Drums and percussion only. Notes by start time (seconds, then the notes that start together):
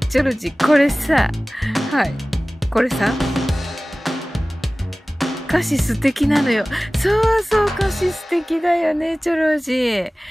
0.02 kick, closed hi-hat
0.18 closed hi-hat
0.31 closed hi-hat
0.46 closed hi-hat
0.60 snare, clap, closed hi-hat
0.76 closed hi-hat
0.89 closed hi-hat
1.05 closed hi-hat
1.18 kick, closed hi-hat
1.34 closed hi-hat
1.47 closed hi-hat
1.62 closed hi-hat
1.76 snare, clap, closed hi-hat
1.91 closed hi-hat
2.05 closed hi-hat
2.20 closed hi-hat
2.33 kick, closed hi-hat
2.48 closed hi-hat
2.62 kick, closed hi-hat
2.77 closed hi-hat
2.91 snare, closed hi-hat
3.06 snare, closed hi-hat
3.20 snare, open hi-hat
3.36 snare, closed hi-hat
3.49 kick, closed hi-hat, crash
3.64 closed hi-hat
3.78 closed hi-hat
3.93 closed hi-hat
4.07 snare, clap, closed hi-hat
4.22 closed hi-hat
4.35 kick, closed hi-hat
4.50 closed hi-hat
4.64 kick, closed hi-hat
4.79 closed hi-hat
4.93 closed hi-hat
5.08 closed hi-hat
5.21 snare, clap, closed hi-hat
5.37 closed hi-hat
5.50 closed hi-hat
5.66 closed hi-hat
5.79 kick, closed hi-hat
5.94 closed hi-hat
6.08 closed hi-hat
6.23 closed hi-hat
6.36 snare, clap, closed hi-hat
6.52 closed hi-hat
6.66 closed hi-hat
6.81 closed hi-hat
6.94 kick, closed hi-hat
7.10 closed hi-hat
7.23 kick, closed hi-hat
7.38 closed hi-hat
7.52 clap, closed hi-hat
7.68 clap, closed hi-hat
7.81 kick, crash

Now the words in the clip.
チョロジ、これさ、はい。これさ、歌詞素敵なのよ。そうそう、歌詞素敵だよね、チョロジ。